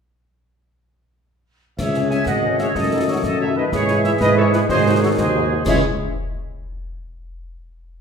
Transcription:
1.78 C#2 C#3 G#3 G#4 C#5 E5, concert bass drum, snare, crash
1.94 G#3 C#4 G#4, snare
2.10 G#3 C#4 G#4 E5 G#5, snare
2.26 G#1 D#5 F#5, concert bass drum, snare
2.44 G#3 C#4 G#4
2.59 G#3 C#4 G#4 C#5 E5, snare
2.75 F#2 D#3 A3 A4 D#5, concert bass drum, snare
2.92 A3 D#4 F#4
3.08 A3 D#4 F#4 A4 C#5
3.23 F#2 A4 D#5, concert bass drum, snare
3.40 A3 D#4 F#4 C#5 E5
3.55 A3 D#4 F#4 B4 D#5
3.71 G#2 E3 G#3 G#4 C#5 E5, concert bass drum, snare
3.88 G#3 E4, snare
4.04 G#3 E4 C#5 E5, snare
4.19 G#2 B4 D#5, concert bass drum, snare
4.36 G#3 E4 A4 C#5
4.53 G#3 E4 G#4 B4, snare
4.68 G#2 D#3 F#3 F#4 G#4 C5 D#5, concert bass drum, snare
4.85 G#3 D#4 F#4
5.02 G#3 D#4 F#4 A4 C#5
5.17 D#2 F#4 G#4 C5 D#5, concert bass drum, snare
5.34 G#3 D#4 F#4
5.51 G#3 D#4 F#4
5.66 C#2 E3 G#3 E4 G#4 C#5 E5, concert bass drum, snare, crash

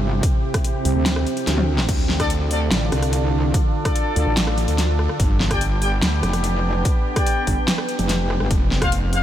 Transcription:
Already playing: G1 C3 C4 E4 G4
0.23 kick, closed hi-hat
0.54 kick, cross-stick, closed hi-hat
0.64 closed hi-hat
0.85 C2, open hi-hat
0.96 D2
1.06 snare, closed hi-hat
1.16 cross-stick
1.27 closed hi-hat
1.37 closed hi-hat
1.47 D2, snare, closed hi-hat
1.58 high tom
1.78 snare
1.89 D2 D3 D4 F4 A4, kick, closed hi-hat, crash
2.09 snare
2.20 D4 A4 D5, kick, cross-stick, closed hi-hat
2.30 closed hi-hat
2.51 D4 A4 D5, open hi-hat
2.71 A1, snare, closed hi-hat
2.92 C2, cross-stick, closed hi-hat
3.02 cross-stick, closed hi-hat
3.13 closed hi-hat
3.54 kick, closed hi-hat
3.85 D4 A4 D5, kick, cross-stick, closed hi-hat
3.96 closed hi-hat
4.16 D2 D4 A4 D5, open hi-hat
4.26 A1
4.37 snare, closed hi-hat
4.47 cross-stick
4.58 closed hi-hat
4.68 D2, closed hi-hat
4.78 snare, closed hi-hat
4.99 cross-stick
5.09 cross-stick
5.20 G1 B3 D4 G4, kick, closed hi-hat
5.40 snare
5.51 G4 D5 G5, kick, cross-stick, closed hi-hat
5.61 closed hi-hat
5.82 G4 D5 G5, open hi-hat
6.02 D2, snare, closed hi-hat
6.23 F1, cross-stick, closed hi-hat
6.33 cross-stick, closed hi-hat
6.44 closed hi-hat
6.85 kick, closed hi-hat
7.16 G4 D5 G5, kick, cross-stick, closed hi-hat
7.26 closed hi-hat
7.47 G1, kick, open hi-hat
7.68 snare, closed hi-hat
7.78 cross-stick
7.89 closed hi-hat
7.99 F1, closed hi-hat
8.09 snare, closed hi-hat
8.30 cross-stick
8.40 G1, cross-stick
8.51 F1 A3 C4 F4, kick, closed hi-hat
8.71 snare
8.82 F4 C5 F5, kick, cross-stick, closed hi-hat
8.92 closed hi-hat
9.13 F4 C5 F5, open hi-hat

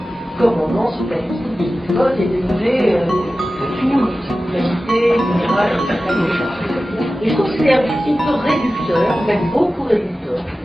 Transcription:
Already playing: F#3 A#3 F4 A#5
0.39 F#3 A#3 F4
0.69 F#3 A#3 C#4
0.99 F#3 A#3 F4
1.29 F#3 A#3 D#4
1.59 F#3 A#3 F4
1.89 F#3 A#3 F4
2.19 F#3 A#3 F4
2.49 G#3 B3 F#4
2.79 G#3 B3 F#4
3.09 G#3 B3 F#4 C#6
3.39 G#3 B3 F#4 D#6
3.69 G#3 B3 F#4
3.99 G#3 B3 F#4
4.29 G#3 B3 F#4
4.59 B3 C#4 F4
4.89 C#6
5.19 B3 C#4 F4 B5
5.49 B3 C#4 F4 C#6
5.79 B3 C#4 G#4 C#6
6.09 B3 C#4 F4 F6
6.39 B3 C#4 F4
6.69 B3 C#4 F4
6.99 B3 C#4 F4
7.29 D#3 A#3 B3 D#4
7.59 D#3 A#3 B3 D#4
7.89 D#3 A#3 B3 D#4 G#5
8.19 D#3 A#3 B3 D#4 B5
8.49 D#3 A#3 B3 D#4 C#6
8.79 D#3 A#3 B3 D#4
8.95 B5
9.09 D#3 A#3 B3 F#4 A#5
9.39 F#3 A#3 F4

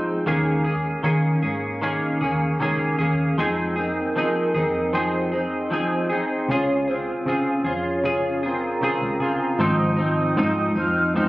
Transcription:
Already playing: F3 C4 D#4 G#4
0.26 D#2 D#3 A#3 C#4 G#4
0.64 A#3 C#4 G#4
1.03 D#3 A#3 C#4 G#4
1.42 G#2 A#3 C#4 G#4
1.82 D#3 A#3 C#4 G#4
2.21 D#2 A#3 C#4 G#4
2.60 C#2 D#3 A#3 C#4 G#4
2.99 D#2 A#3 C#4 G#4
3.38 F2 F3 C4 D#4 G#4
3.76 C4 D#4 G#4 A#4
4.16 F3 C4 D#4 G#4
4.54 F2 C4 D#4 G#4
4.93 F3 C4 D#4 G#4 C5
5.32 C4 D#4 G#4
5.70 F3 C4 D#4 G#4
6.09 C4 D#4 G#4
6.48 C#2 C#3 F4 G#4 C#5
6.88 C4 F4 G#4 C5
7.26 C#3 C4 F4 G#4
7.64 F2 F4 G#4 C#5
8.04 C#3 F4 G#4
8.43 C4 F4 G#4 A#5
8.81 C#3 C4 F4 G#4, muted fingered electric bass stroke
9.02 C#2
9.19 C#3 C4 F4 G#4
9.58 G#1 G#2 F3 C4 D#4 D#6
9.97 F3 C4 D#4
10.37 G#2 F3 C4 D#4 D#6
10.74 F2 F3 C4 D#4
10.79 F6
11.14 G#2 F3 C4 D#4 F6

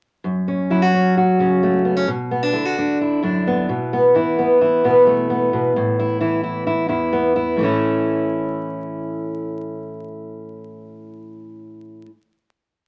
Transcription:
0.24 F#2
0.48 C#4
0.70 F#3 E4
0.82 F#4
0.94 C#4
1.17 F#4
1.39 C#3 C#4
1.63 A3
1.85 B3
1.97 C#4
2.08 B2
2.31 B3
2.43 D4
2.53 D3 E4
2.65 F#4
2.78 D4
3.01 E4
3.23 F#2 D4
3.47 B3
3.69 B2
3.93 B3
4.15 E3 E4
4.39 B3
4.61 E4
4.84 B2 B3
5.07 A3
5.30 B3
5.53 B2
5.76 A2
6.00 E4
6.21 E3 E4
6.44 E4
6.67 E4
6.89 E2 E4
7.13 B3
7.36 E4
7.57 A2 E3
7.61 A3 C#4 E4

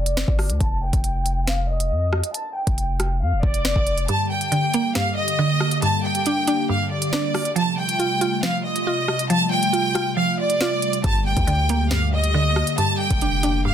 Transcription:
Already playing: F1 D5
0.06 closed hi-hat
0.17 snare
0.28 G1, kick
0.39 cross-stick, open hi-hat
0.50 D2, closed hi-hat
0.60 F1 A5, kick, closed hi-hat
0.83 G5
0.93 F1, kick, closed hi-hat
1.04 closed hi-hat
1.26 closed hi-hat
1.47 F5, snare, closed hi-hat
1.69 D#5
1.80 closed hi-hat
1.91 F2
2.13 cross-stick
2.24 closed hi-hat
2.34 A5, closed hi-hat
2.56 G5
2.67 F1, kick, closed hi-hat
2.78 closed hi-hat
3.00 cross-stick, closed hi-hat
3.21 F2 F5
3.32 F1
3.43 F1 D5, kick
3.54 closed hi-hat
3.65 snare
3.76 F1, kick
3.87 closed hi-hat
3.98 closed hi-hat
4.08 G2 D3 G3 A#3 G4 A5, closed hi-hat
4.31 G5
4.41 closed hi-hat
4.52 D3, closed hi-hat
4.74 A#3, closed hi-hat
4.95 G2 F5, snare, closed hi-hat
5.18 D#5
5.28 closed hi-hat
5.39 D3
5.60 cross-stick
5.71 closed hi-hat
5.82 G2 A5, closed hi-hat
6.04 G5
6.15 closed hi-hat
6.26 D4, closed hi-hat
6.47 D4, closed hi-hat
6.69 G2 F5
6.91 D5
7.02 closed hi-hat
7.13 D4, snare
7.34 cross-stick, open hi-hat
7.45 closed hi-hat
7.56 C3 F3 A3 F4 A5, closed hi-hat
7.78 G5
7.89 closed hi-hat
7.99 F4, closed hi-hat
8.21 F4, closed hi-hat
8.43 F3 F5, snare, closed hi-hat
8.65 D#5
8.76 closed hi-hat
8.87 F4
9.08 cross-stick
9.19 closed hi-hat
9.30 F3 A5, closed hi-hat
9.52 G5
9.63 closed hi-hat
9.73 F4, closed hi-hat
9.95 F4, cross-stick, closed hi-hat
10.17 F3 F5
10.39 D5
10.50 closed hi-hat
10.61 F4, snare
10.82 closed hi-hat
10.93 closed hi-hat
11.04 G1 G2 D3 A#3 G4 A5, kick, closed hi-hat
11.26 G5
11.37 D2, kick, closed hi-hat
11.47 D3, closed hi-hat
11.69 A#3, closed hi-hat
11.91 G2 F5, snare, closed hi-hat
12.13 D#5
12.24 closed hi-hat
12.34 D3
12.56 cross-stick
12.67 closed hi-hat
12.78 G2 A5, closed hi-hat
13.00 G5
13.11 F1, kick, closed hi-hat
13.21 D4, closed hi-hat
13.43 D4, closed hi-hat
13.65 G2 F5

